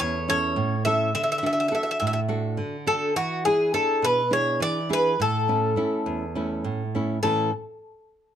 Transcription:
0.00 0.56 E2 medium
0.00 0.17 C#4 soft
0.00 0.17 E4 soft
0.00 0.18 A4 medium
0.00 0.28 C#5 medium
0.28 0.74 C#4 soft
0.28 0.74 E4 soft
0.28 0.75 A4 medium
0.28 0.83 C#5 loud
0.56 1.13 A2 medium
0.85 1.09 C#4 medium
0.85 1.09 E4 medium
0.85 1.09 A4 medium
0.85 1.12 E5 loud
1.15 1.71 D3 medium
1.15 1.22 E5 medium
1.24 1.30 E5 medium
1.32 1.37 E5 medium
1.38 1.44 E5 medium
1.43 1.70 D4 medium
1.43 1.70 F#4 soft
1.43 1.71 A4 medium
1.43 1.52 E5 medium
1.53 1.59 E5 medium
1.60 1.67 E5 medium
1.68 2.18 D4 soft
1.68 2.18 F#4 soft
1.68 2.18 A4 medium
1.68 1.73 E5 medium
1.75 1.81 E5 medium
1.83 1.89 E5 medium
1.91 1.97 E5 medium
2.00 2.58 A2 medium
2.00 2.05 E5 medium
2.07 2.12 E5 medium
2.13 2.19 E5 medium
2.28 2.75 D4 medium
2.28 2.75 F#4 soft
2.28 2.76 A4 medium
2.57 3.14 D3 medium
2.87 3.10 D4 soft
2.87 3.11 F#4 soft
2.87 3.11 A4 medium
2.87 3.16 A4 medium
3.16 3.73 E3 medium
3.16 3.45 F#4 loud
3.45 3.72 D4 medium
3.45 3.73 E4 soft
3.45 3.72 G#4 medium
3.45 3.73 G#4 medium
3.73 4.20 D4 soft
3.73 4.21 E4 soft
3.73 4.21 G#4 medium
3.73 4.04 A4 medium
4.02 4.59 B2 medium
4.02 4.31 B4 loud
4.30 4.78 D4 medium
4.30 4.78 E4 soft
4.30 4.78 G#4 medium
4.30 4.62 C#5 loud
4.60 5.17 E3 medium
4.60 4.89 D5 loud
4.89 5.13 D4 medium
4.89 5.13 E4 medium
4.89 5.14 G#4 medium
4.89 5.19 B4 loud
5.20 5.76 A2 medium
5.20 6.61 A4 medium
5.48 5.75 A3 medium
5.48 5.76 C#4 soft
5.48 5.76 E4 medium
5.76 6.23 A3 soft
5.76 6.24 C#4 soft
5.76 6.24 E4 medium
6.06 6.62 E2 medium
6.35 6.82 A3 medium
6.35 6.82 C#4 soft
6.35 6.82 E4 medium
6.64 7.21 A2 medium
6.95 7.17 A3 soft
6.95 7.18 C#4 soft
6.95 7.18 E4 medium
7.23 7.50 A2 medium
7.23 7.50 E3 medium
7.23 7.50 A3 medium
7.23 7.50 C#4 medium
7.23 7.50 E4 medium
7.23 7.50 A4 medium

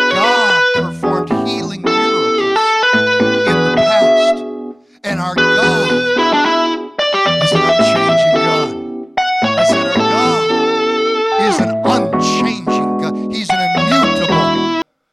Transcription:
0.00 0.73 B2 medium
0.00 0.36 B3 medium
0.00 0.36 D4 medium
0.00 0.37 F#4 medium
0.00 0.37 G#4 medium
0.00 0.11 B4 medium
0.11 0.24 C#5 medium
0.24 0.49 B4 medium
0.50 0.76 B4 medium
0.76 1.02 E2 medium
1.03 1.29 E2 medium
1.03 1.21 B3 medium
1.03 1.21 D4 medium
1.03 1.21 F#4 medium
1.03 1.21 G#4 medium
1.30 1.56 A2 medium
1.30 1.65 B3 medium
1.30 1.65 C#4 medium
1.30 1.65 E4 medium
1.30 1.65 G4 medium
1.58 2.89 E2 medium
1.84 2.53 B3 medium
1.84 2.53 C#4 medium
1.84 2.53 E4 medium
1.84 2.53 G4 medium
1.84 2.41 A4 medium
2.41 2.56 G4 medium
2.56 2.81 A4 medium
2.83 3.73 B4 medium
2.93 3.18 A2 medium
3.20 3.45 A2 medium
3.20 3.37 B3 medium
3.20 3.38 C#4 medium
3.20 3.38 E4 medium
3.20 3.38 G4 medium
3.46 3.72 E2 loud
3.46 3.81 B3 medium
3.46 3.81 D4 medium
3.46 3.81 F#4 medium
3.46 3.82 G#4 loud
3.74 5.05 B2 medium
3.74 4.28 E5 medium
4.01 4.69 B3 medium
4.01 4.70 D4 medium
4.01 4.70 F#4 medium
4.01 4.70 G#4 medium
5.09 5.34 E2 medium
5.36 5.62 E2 medium
5.36 5.54 B3 medium
5.36 5.54 D4 medium
5.36 5.54 F#4 medium
5.36 5.54 G#4 medium
5.36 6.16 B4 loud
5.62 5.88 E2 loud
5.62 5.97 B3 medium
5.62 5.97 D4 medium
5.62 5.98 F#4 medium
5.62 5.98 G#4 medium
5.90 7.22 B2 medium
6.16 6.85 B3 medium
6.16 6.85 D4 medium
6.16 6.32 E4 medium
6.16 6.86 F#4 medium
6.16 6.86 G#4 medium
6.33 6.45 D4 medium
6.45 6.71 E4 loud
6.99 7.13 D5 medium
7.14 7.26 G4 medium
7.25 7.51 E2 medium
7.25 7.40 D5 medium
7.42 7.53 D5 medium
7.51 7.78 E2 medium
7.51 7.70 B3 medium
7.51 7.70 D4 medium
7.51 7.70 F#4 medium
7.51 7.68 G4 medium
7.51 7.70 G#4 medium
7.69 7.80 E5 loud
7.79 8.05 A2 medium
7.79 8.14 B3 medium
7.79 8.14 C#4 medium
7.79 8.14 E4 medium
7.79 8.14 G4 medium
7.79 7.94 E5 medium
7.96 8.08 G4 medium
8.06 9.38 E2 medium
8.06 8.34 E5 medium
8.33 9.02 B3 medium
8.33 9.02 C#4 medium
8.33 9.02 E4 medium
8.33 9.02 G4 medium
8.33 8.61 A4 loud
9.18 9.43 F#5 medium
9.42 9.67 A2 medium
9.42 9.57 C#5 medium
9.59 9.70 E5 medium
9.69 9.94 A2 medium
9.69 9.87 B3 medium
9.69 9.87 C#4 medium
9.69 9.87 E4 medium
9.69 9.87 G4 medium
9.73 9.98 C#5 medium
9.96 10.21 A2 loud
9.96 10.30 B3 medium
9.96 10.31 C#4 medium
9.96 10.31 E4 medium
9.96 10.31 G4 medium
9.96 11.56 A4 medium
10.23 11.55 E2 medium
10.50 11.19 B3 medium
10.50 11.19 C#4 medium
10.50 11.19 E4 medium
10.50 11.19 G4 medium
11.32 11.57 G5 medium
11.59 11.84 A2 loud
11.59 11.84 E5 medium
11.85 12.11 A2 medium
11.85 12.03 B3 medium
11.85 12.03 C#4 medium
11.85 12.03 E4 medium
11.85 12.03 G4 medium
11.85 12.11 C#5 medium
12.13 12.38 E2 medium
12.13 12.47 G#3 medium
12.13 12.47 B3 medium
12.13 12.47 D4 medium
12.13 12.48 F#4 loud
12.40 13.71 B2 medium
12.66 13.35 G#3 medium
12.66 13.36 B3 medium
12.66 13.36 D4 medium
12.66 13.36 F#4 medium
13.50 13.76 F#5 medium
13.75 14.00 E2 medium
13.75 13.91 C#5 medium
13.91 14.03 E5 medium
14.02 14.27 E2 medium
14.02 14.20 G#3 medium
14.02 14.20 B3 medium
14.02 14.20 D4 medium
14.02 14.20 E4 medium
14.02 14.30 C#5 medium
14.29 14.54 E2 loud
14.29 14.63 G#3 medium
14.29 14.64 B3 medium
14.29 14.64 D4 medium
14.29 14.82 E4 loud
14.29 14.64 F#4 medium
14.56 14.82 B2 medium

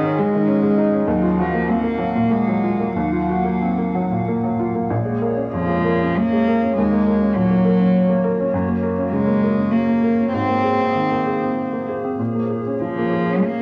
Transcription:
0.00 1.05 G#2 medium
0.00 0.20 D#3 medium
0.00 0.05 C#4 medium
0.00 1.08 C#4 medium
0.00 0.78 D#4 medium
0.00 1.08 G#4 medium
0.00 1.10 G#4 medium
0.00 1.08 D#5 medium
0.05 0.28 C#4 medium
0.19 1.08 G#3 medium
0.19 0.43 G#3 medium
0.35 0.58 D#3 medium
0.47 0.72 C#4 medium
0.63 0.87 G#3 medium
0.78 1.02 D#4 medium
0.93 1.08 C#4 medium
1.07 2.91 D#2 medium
1.07 1.41 F#3 medium
1.07 4.90 A#3 medium
1.07 4.90 F5 medium
1.07 4.90 F#5 medium
1.22 1.47 F4 medium
1.38 1.72 F3 medium
1.38 1.62 F#4 medium
1.54 1.78 A#3 medium
1.68 2.33 A#3 medium
1.68 1.84 C4 soft
1.83 2.08 A#3 medium
1.98 2.24 F#3 medium
2.15 2.40 A#2 medium
2.31 2.96 G#3 medium
2.31 2.56 A#3 medium
2.48 2.73 F#3 soft
2.64 2.89 F4 medium
2.80 3.06 A#3 medium
2.96 4.87 D#2 medium
2.96 4.67 F#3 medium
3.12 3.39 F4 medium
3.29 3.55 F#4 medium
3.45 3.71 A#3 soft
3.62 3.78 C4 soft
3.78 4.04 A#3 medium
3.95 4.20 F#3 soft
4.11 4.37 A#2 medium
4.28 4.53 A#3 medium
4.43 4.69 F#3 soft
4.59 4.85 F4 medium
4.75 4.91 A#3 soft
4.90 6.72 A#1 medium
4.90 10.28 A#3 medium
4.90 6.72 G#4 medium
4.90 10.28 C#5 medium
5.05 5.30 G#3 soft
5.22 5.46 A#4 soft
5.37 5.62 C#4 soft
5.53 5.78 F2 soft
5.53 6.19 F3 medium
5.69 5.94 G#3 soft
5.85 6.10 A#4 soft
6.01 6.50 C#4 soft
6.18 6.76 A#3 medium
6.33 6.56 G#3 soft
6.48 6.71 A#4 soft
6.63 6.77 C#4 soft
6.76 8.49 D#2 medium
6.76 7.36 G#3 medium
6.76 10.32 F#4 medium
6.92 7.15 A#3 soft
7.07 7.30 A#4 medium
7.21 7.44 C#4 soft
7.35 7.58 A#2 soft
7.35 8.52 F#3 medium
7.50 7.73 A#3 soft
7.65 7.87 A#4 medium
7.79 8.26 C#4 medium
8.09 8.32 A#3 soft
8.24 8.47 A#4 medium
8.40 8.53 C#4 medium
8.54 10.29 F#2 medium
8.68 8.91 A#3 medium
8.82 9.06 A#4 medium
8.98 9.21 C#4 medium
9.10 9.36 C#3 soft
9.10 9.72 G#3 medium
9.27 9.51 A#3 soft
9.43 9.66 A#4 medium
9.57 10.05 C#4 soft
9.71 10.32 A#3 medium
9.88 10.12 A#3 soft
10.04 10.27 A#4 soft
10.19 10.34 C#4 soft
10.32 12.16 G#2 soft
10.32 13.62 A#3 medium
10.32 11.85 C4 medium
10.32 13.62 G#4 medium
10.32 12.19 C5 medium
10.49 10.73 A#3 soft
10.64 10.89 G#4 soft
10.80 11.05 C4 soft
10.95 11.20 D#3 soft
11.11 11.36 A#3 soft
11.27 11.51 G#4 soft
11.42 11.92 C4 soft
11.73 11.98 A#3 soft
11.88 12.13 G#4 soft
12.04 12.19 C4 soft
12.19 13.62 A#2 soft
12.19 13.62 C#5 soft
12.35 12.59 A#3 soft
12.50 12.74 G#4 soft
12.66 12.90 C#4 soft
12.81 13.45 F3 medium
12.81 13.05 F3 soft
12.98 13.22 A#3 soft
13.13 13.37 G#4 soft
13.30 13.62 C#4 soft
13.44 13.62 A#3 medium

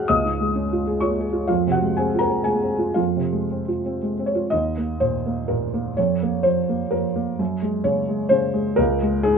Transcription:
0.00 0.10 G#3 soft
0.00 0.10 F#4 soft
0.00 0.10 G#4 soft
0.00 0.11 C5 soft
0.00 0.11 F5 medium
0.00 0.10 F#5 soft
0.00 0.11 F6 medium
0.00 0.10 F#6 medium
0.08 1.45 C#2 soft
0.08 0.98 D#5 medium
0.08 1.02 D#6 medium
0.25 0.49 G#2 soft
0.41 0.65 G#3 soft
0.56 0.80 C#4 soft
0.73 0.97 F4 soft
0.87 1.12 G#4 soft
1.00 1.27 F4 soft
1.00 1.23 C#5 soft
1.00 1.25 C#6 medium
1.20 1.44 G#4 soft
1.33 1.47 F4 soft
1.48 2.93 F2 soft
1.48 1.70 F4 soft
1.48 1.71 F5 medium
1.67 1.91 C3 soft
1.72 1.95 F#4 soft
1.72 1.96 F#5 medium
1.81 2.06 G#3 soft
1.97 2.23 C4 soft
1.97 2.20 G#4 soft
1.97 2.20 G#5 medium
2.15 2.40 F4 soft
2.15 2.44 A#5 medium
2.20 2.43 A#4 soft
2.30 2.55 C4 soft
2.44 2.73 G#3 soft
2.44 2.93 G#4 soft
2.44 2.96 G#5 medium
2.63 2.90 C4 soft
2.79 2.94 F4 soft
2.94 4.48 F2 soft
2.94 3.67 F4 soft
2.94 4.00 F5 medium
3.16 3.44 C3 soft
3.32 3.60 G#3 soft
3.52 3.78 C4 soft
3.68 3.95 F4 soft
3.86 4.12 C4 soft
4.02 4.29 G#3 soft
4.19 4.46 C4 soft
4.26 4.52 C#5 medium
4.35 4.52 F4 soft
4.50 5.93 D#2 soft
4.50 5.00 D#5 medium
4.77 5.16 A#3 soft
5.00 5.39 A#2 soft
5.00 5.49 C5 medium
5.26 5.64 A#3 soft
5.48 5.88 A#2 soft
5.48 5.96 A#4 medium
5.74 5.97 A#3 soft
5.97 7.36 F2 soft
5.97 6.44 C#5 medium
6.23 6.59 A#3 soft
6.43 6.83 F3 soft
6.43 6.91 C5 medium
6.69 7.06 A#3 soft
6.91 7.30 F3 soft
6.91 7.15 A#4 medium
7.16 7.39 A#3 soft
7.39 8.75 F#2 medium
7.62 8.00 G#3 soft
7.84 8.23 C#3 soft
7.84 8.32 C#5 medium
8.08 8.46 G#3 soft
8.29 8.69 C#3 soft
8.29 8.77 C5 medium
8.54 8.78 G#3 soft
8.76 9.37 C#2 medium
8.76 9.24 A#4 medium
9.02 9.37 G#3 soft
9.23 9.37 G#2 soft
9.23 9.37 G#4 medium

